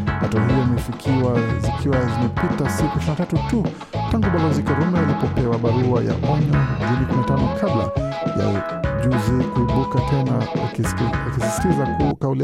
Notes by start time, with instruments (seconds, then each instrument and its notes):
0.07 picked electric bass F#1, clav F#2 E3 G#3 A3 C#4, baritone saxophone E4, muted overdriven electric guitar stroke, kick, closed hi-hat
0.21 muted picked electric bass stroke, snare, muted conga, high conga
0.34 picked electric bass F#2, clav F#2 E3 G#3 A3 C#4, baritone saxophone C#4, muted overdriven electric guitar stroke, closed hi-hat, muted conga, high conga
0.49 overdriven electric guitar E3 A3 C#4 G#4, baritone saxophone E4, kick, closed hi-hat, high conga, low conga
0.64 picked electric bass F#1, muted overdriven electric guitar stroke, closed hi-hat
0.77 muted overdriven electric guitar stroke, kick, closed hi-hat, muted conga
0.93 muted overdriven electric guitar stroke, snare, closed hi-hat, muted conga
1.05 picked electric bass G#1, overdriven electric guitar E3 A3 C#4 A4, baritone saxophone B3, closed hi-hat
1.21 muted overdriven electric guitar stroke, closed hi-hat, high conga
1.35 baritone saxophone C#4, muted overdriven electric guitar stroke, snare, muted conga
1.49 picked electric bass E1, muted overdriven electric guitar stroke, closed hi-hat, muted conga
1.64 picked electric bass E1, overdriven electric guitar E3 A3 C#4 G#4, kick, closed hi-hat
1.79 picked electric bass F1, muted overdriven electric guitar stroke, closed hi-hat, low conga
1.92 picked electric bass F#1, clav F#2 E3 G#3 A3 C#4, muted overdriven electric guitar stroke, kick, closed hi-hat
2.08 overdriven electric guitar E3 A3 C#4 G#4
2.21 muted overdriven electric guitar stroke, closed hi-hat, high conga
2.36 picked electric bass G#1, clav F#2 E3 G#3 A3 C#4, muted overdriven electric guitar stroke, kick, closed hi-hat
2.50 muted picked electric bass stroke, snare, muted conga, high conga
2.65 picked electric bass F#2, clav F#2 E3 G#3 A3 C#4, muted overdriven electric guitar stroke, snare, closed hi-hat, muted conga, high conga
2.78 overdriven electric guitar E3 A3 C#4 G#4, kick, closed hi-hat, high conga, low conga
2.94 picked electric bass E2, muted overdriven electric guitar stroke, closed hi-hat
3.07 muted overdriven electric guitar stroke, closed hi-hat
3.22 muted overdriven electric guitar stroke, snare
3.35 picked electric bass C#2, overdriven electric guitar E3 A3 C#4 A4, kick, closed hi-hat
3.52 muted overdriven electric guitar stroke, closed hi-hat, high conga
3.65 muted overdriven electric guitar stroke, snare
3.81 muted overdriven electric guitar stroke, closed hi-hat
3.93 picked electric bass A1, overdriven electric guitar E3 A3 C#4 G#4, closed hi-hat
4.08 picked electric bass F1, muted overdriven electric guitar stroke, closed hi-hat, low conga
4.23 picked electric bass F#1, clav F#2 E3 G#3 A3 C#4, muted overdriven electric guitar stroke, kick, snare
4.37 overdriven electric guitar E3 A3 C#4 G#4, snare, muted conga
4.51 muted overdriven electric guitar stroke, snare, high conga
4.66 picked electric bass F#1, clav F#2 E3 G#3 A3 C#4, muted overdriven electric guitar stroke, snare
4.79 muted picked electric bass stroke, snare, muted conga, high conga
4.95 picked electric bass F#2, clav F#2 E3 G#3 A3 C#4, muted overdriven electric guitar stroke, snare, muted conga, high conga
5.08 overdriven electric guitar E3 A3 C#4 G#4, snare, high conga, low conga
5.23 picked electric bass F#1, muted overdriven electric guitar stroke, snare
5.37 muted overdriven electric guitar stroke, kick, snare, muted conga
5.52 muted overdriven electric guitar stroke, snare
5.65 picked electric bass G#1, overdriven electric guitar E3 A3 C#4 A4, snare
5.81 muted overdriven electric guitar stroke, snare, high conga
5.95 muted overdriven electric guitar stroke, snare, muted conga
6.10 picked electric bass E1, muted overdriven electric guitar stroke, snare, low conga
6.23 picked electric bass B1, overdriven electric guitar E3 A3 C#4 G#4, snare
6.38 picked electric bass C2, muted overdriven electric guitar stroke, snare, low conga
6.52 picked electric bass C#2, clav E3 G#3 B3 D#4, kick, crash, muted conga
6.68 muted conga
6.80 clav E3 G#3 B3 D#4, overdriven electric guitar G#3 B3 E4 G#4, closed hi-hat, high conga
6.96 picked electric bass E2, kick, closed hi-hat
7.09 analog synth lead B4, muted overdriven electric guitar stroke, muted picked electric bass stroke, snare, muted conga, high conga
7.23 muted overdriven electric guitar stroke, high conga
7.28 picked electric bass E2
7.37 overdriven electric guitar G#3 B3 E4 G#4, kick, closed hi-hat, high conga, low conga
7.42 analog synth lead C#5
7.53 muted overdriven electric guitar stroke, closed hi-hat
7.66 picked electric bass G#2, overdriven electric guitar G#3 B3 E4 G#4, closed hi-hat, muted conga
7.84 closed hi-hat, muted conga
7.95 picked electric bass C#3, muted overdriven electric guitar stroke, kick, closed hi-hat
8.00 analog synth lead E5
8.12 overdriven electric guitar G#3 B3 E4 G#4, closed hi-hat
8.25 muted overdriven electric guitar stroke, snare, muted conga
8.40 overdriven electric guitar G#3 B3 E4 G#4, closed hi-hat, muted conga
8.54 clav E3 G#3 B3 D#4, analog synth lead E5, muted overdriven electric guitar stroke, closed hi-hat
8.69 muted overdriven electric guitar stroke, closed hi-hat, low conga
8.84 picked electric bass C#2, clav E3 G#3 B3 D#4, analog synth lead C#5, kick, closed hi-hat
8.99 closed hi-hat, muted conga
9.12 clav E3 G#3 B3 D#4, overdriven electric guitar G#3 B3 E4 G#4, analog synth lead B4, closed hi-hat, high conga
9.26 picked electric bass E2, kick, closed hi-hat
9.40 analog synth lead B4, muted overdriven electric guitar stroke, muted picked electric bass stroke, snare, muted conga, high conga
9.56 picked electric bass C#2, muted overdriven electric guitar stroke, snare, closed hi-hat, muted conga, high conga
9.69 overdriven electric guitar G#3 B3 E4 G#4, kick, closed hi-hat, high conga, low conga
9.84 muted overdriven electric guitar stroke, closed hi-hat
9.97 picked electric bass C#2, overdriven electric guitar G#3 B3 E4 G#4, kick, closed hi-hat, muted conga
10.13 snare, muted conga
10.26 picked electric bass C#3, muted overdriven electric guitar stroke, closed hi-hat
10.41 overdriven electric guitar G#3 B3 E4 G#4, closed hi-hat
10.55 overdriven electric guitar G#3 B3 E4 G#4, snare, muted conga
10.72 muted conga
10.83 picked electric bass F#2, clav E3 G#3 B3 D#4, muted overdriven electric guitar stroke, kick, closed hi-hat
10.98 picked electric bass C2, overdriven electric guitar G#3 B3 E4 G#4, closed hi-hat, low conga
11.13 picked electric bass C#2, clav E3 G#3 B3 D#4, kick, closed hi-hat, muted conga
11.28 closed hi-hat
11.41 clav E3 G#3 B3 D#4, overdriven electric guitar G#3 B3 E4 G#4, analog synth lead E5, closed hi-hat, high conga
11.57 picked electric bass E2, analog synth lead G#5, kick, closed hi-hat
11.70 muted overdriven electric guitar stroke, muted picked electric bass stroke, snare, muted conga, high conga
11.85 picked electric bass E2, muted overdriven electric guitar stroke, snare, high conga
12.00 overdriven electric guitar G#3 B3 E4 G#4, analog synth lead F#5, kick, closed hi-hat, high conga, low conga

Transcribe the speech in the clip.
hatua hiyo imefikiwa zikiwa zimepita siku 23 tu tangu Balozi Karume alipopewa barua ya onyo Juni 15 kabla ya juzi kuibuka tena akisisitiza kauli